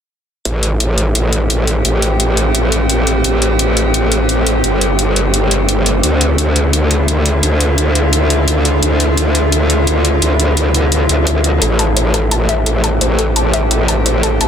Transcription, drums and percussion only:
0.45 closed hi-hat medium
0.63 closed hi-hat medium
0.80 closed hi-hat medium
0.98 closed hi-hat medium
1.15 closed hi-hat medium
1.33 closed hi-hat medium
1.50 closed hi-hat medium
1.67 closed hi-hat medium
1.85 closed hi-hat medium
2.02 closed hi-hat medium
2.20 closed hi-hat medium
2.37 closed hi-hat medium
2.55 closed hi-hat medium
2.72 closed hi-hat medium
2.90 closed hi-hat medium
3.07 closed hi-hat medium
3.24 closed hi-hat medium
3.42 closed hi-hat medium
3.59 closed hi-hat medium
3.77 closed hi-hat medium
3.94 closed hi-hat medium
4.12 closed hi-hat medium
4.29 closed hi-hat medium
4.47 closed hi-hat medium
4.64 closed hi-hat medium
4.81 closed hi-hat medium
4.99 closed hi-hat medium
5.16 closed hi-hat medium
5.34 closed hi-hat medium
5.51 closed hi-hat medium
5.69 closed hi-hat medium
5.86 closed hi-hat medium
6.03 closed hi-hat medium
6.21 closed hi-hat medium
6.38 closed hi-hat medium
6.56 closed hi-hat medium
6.73 closed hi-hat medium
6.91 closed hi-hat medium
7.08 closed hi-hat medium
7.26 closed hi-hat medium
7.43 closed hi-hat medium
7.60 closed hi-hat medium
7.78 closed hi-hat medium
7.95 closed hi-hat medium
8.13 closed hi-hat medium
8.30 closed hi-hat medium
8.48 closed hi-hat medium
8.65 closed hi-hat medium
8.83 closed hi-hat medium
9.00 closed hi-hat medium
9.17 closed hi-hat medium
9.35 closed hi-hat medium
9.52 closed hi-hat loud
9.70 closed hi-hat medium
9.87 closed hi-hat medium
10.05 closed hi-hat medium
10.22 closed hi-hat loud
10.40 closed hi-hat medium
10.57 closed hi-hat medium
10.74 closed hi-hat medium
10.92 closed hi-hat medium
11.09 closed hi-hat medium
11.27 closed hi-hat loud
11.44 closed hi-hat medium
11.62 closed hi-hat medium
11.79 closed hi-hat medium
11.97 closed hi-hat medium
12.14 closed hi-hat medium
12.31 closed hi-hat loud
12.49 closed hi-hat medium
12.66 closed hi-hat loud
12.84 closed hi-hat medium
13.01 closed hi-hat medium
13.19 closed hi-hat medium
13.36 closed hi-hat medium
13.54 closed hi-hat medium
13.71 closed hi-hat medium
13.88 closed hi-hat medium
14.06 closed hi-hat medium
14.23 closed hi-hat medium
14.41 closed hi-hat medium

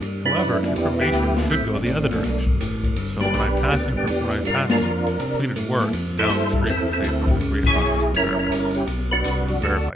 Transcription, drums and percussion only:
0.02 ride medium
0.39 hi-hat pedal soft
0.39 ride medium
0.63 snare soft
0.63 ride soft
0.76 ride medium
1.13 hi-hat pedal medium
1.13 ride medium
1.36 snare medium
1.36 ride soft
1.50 ride medium
1.86 hi-hat pedal medium
1.86 ride medium
2.11 snare soft
2.11 ride medium
2.24 snare soft
2.24 ride medium
2.46 kick medium
2.61 hi-hat pedal medium
2.61 ride medium
2.83 kick medium
2.83 ride soft
2.96 ride medium
3.21 snare soft
3.34 hi-hat pedal soft
3.34 ride medium
3.57 ride soft
3.71 ride medium
4.07 hi-hat pedal medium
4.07 ride medium
4.31 ride soft
4.45 ride medium
4.70 snare medium
4.70 ride medium
4.83 hi-hat pedal medium
5.07 ride soft
5.20 ride medium
5.56 hi-hat pedal medium
5.56 ride medium
5.80 snare soft
5.80 ride soft
5.93 ride medium
6.30 snare soft
6.30 hi-hat pedal medium
6.30 ride medium
6.53 kick medium
6.67 ride medium
7.04 hi-hat pedal medium
7.04 ride medium
7.27 kick medium
7.27 ride soft
7.41 ride medium
7.64 kick medium
7.64 crash medium
7.78 hi-hat pedal soft
8.14 ride medium
8.52 hi-hat pedal medium
8.52 ride medium
8.75 ride soft
8.87 ride medium
9.24 hi-hat pedal medium
9.24 ride medium
9.48 ride soft
9.62 ride medium

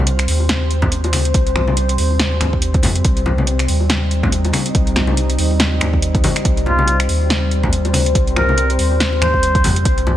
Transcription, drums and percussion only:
0.07 closed hi-hat medium
0.19 finger snap medium
0.19 closed hi-hat medium
0.28 open hi-hat medium
0.40 high bongo soft
0.49 snare loud
0.49 closed hi-hat medium
0.49 high conga medium
0.71 closed hi-hat medium
0.82 kick medium
0.82 low conga loud
0.92 closed hi-hat medium
1.04 closed hi-hat soft
1.04 high bongo medium
1.13 finger snap medium
1.13 open hi-hat loud
1.13 high conga medium
1.25 closed hi-hat medium
1.34 kick loud
1.34 closed hi-hat medium
1.47 closed hi-hat soft
1.56 finger snap medium
1.56 high bongo medium
1.56 low conga medium
1.68 high conga medium
1.77 closed hi-hat medium
1.89 closed hi-hat medium
1.98 open hi-hat medium
2.11 high bongo soft
2.19 snare loud
2.19 closed hi-hat medium
2.19 high conga medium
2.32 high bongo soft
2.40 finger snap medium
2.40 closed hi-hat medium
2.40 low conga medium
2.53 kick medium
2.62 closed hi-hat medium
2.74 kick loud
2.74 closed hi-hat soft
2.83 open hi-hat medium
2.83 high conga loud
2.83 low conga medium
2.95 closed hi-hat medium
3.05 kick loud
3.05 closed hi-hat medium
3.17 closed hi-hat soft
3.26 high bongo medium
3.26 low conga medium
3.38 high conga loud
3.47 closed hi-hat medium
3.59 finger snap medium
3.59 closed hi-hat medium
3.68 open hi-hat medium
3.80 high bongo soft
3.89 snare loud
3.89 closed hi-hat medium
3.89 high conga medium
4.11 closed hi-hat medium
4.23 kick medium
4.23 low conga loud
4.32 closed hi-hat medium
4.45 closed hi-hat soft
4.45 high bongo medium
4.53 finger snap medium
4.53 open hi-hat medium
4.53 high conga loud
4.66 closed hi-hat medium
4.75 kick loud
4.75 closed hi-hat medium
4.87 closed hi-hat soft
4.96 finger snap medium
4.96 snare medium
4.96 high bongo medium
4.96 low conga medium
5.07 high conga loud
5.17 closed hi-hat medium
5.30 closed hi-hat medium
5.39 open hi-hat medium
5.51 high bongo soft
5.60 snare loud
5.60 closed hi-hat medium
5.60 high conga medium
5.72 high bongo soft
5.81 finger snap medium
5.81 closed hi-hat medium
5.81 low conga medium
5.93 kick medium
6.02 closed hi-hat medium
6.15 kick loud
6.15 closed hi-hat soft
6.24 open hi-hat medium
6.24 high conga medium
6.24 low conga medium
6.36 finger snap medium
6.36 closed hi-hat medium
6.45 kick loud
6.45 closed hi-hat medium
6.57 closed hi-hat soft
6.66 high bongo medium
6.66 low conga medium
6.79 high conga loud
6.88 closed hi-hat medium
7.00 finger snap medium
7.00 closed hi-hat medium
7.09 open hi-hat medium
7.21 high bongo soft
7.30 snare loud
7.30 closed hi-hat medium
7.30 high conga medium
7.51 closed hi-hat soft
7.63 kick medium
7.63 low conga loud
7.73 closed hi-hat medium
7.85 closed hi-hat soft
7.85 high bongo medium
7.93 finger snap medium
7.93 open hi-hat medium
7.93 high conga medium
8.06 closed hi-hat medium
8.15 kick loud
8.15 closed hi-hat medium
8.27 closed hi-hat soft
8.36 finger snap medium
8.36 high bongo medium
8.36 low conga medium
8.49 high conga medium
8.58 closed hi-hat medium
8.70 closed hi-hat soft
8.79 open hi-hat medium
8.91 high bongo soft
9.00 snare loud
9.00 closed hi-hat medium
9.00 high conga medium
9.13 high bongo soft
9.22 finger snap medium
9.22 closed hi-hat medium
9.22 low conga medium
9.34 kick medium
9.43 closed hi-hat medium
9.55 kick loud
9.55 closed hi-hat soft
9.64 open hi-hat medium
9.64 high conga medium
9.64 low conga medium
9.76 closed hi-hat medium
9.85 kick loud
9.85 closed hi-hat medium
9.98 closed hi-hat soft
10.07 high bongo medium
10.07 low conga medium

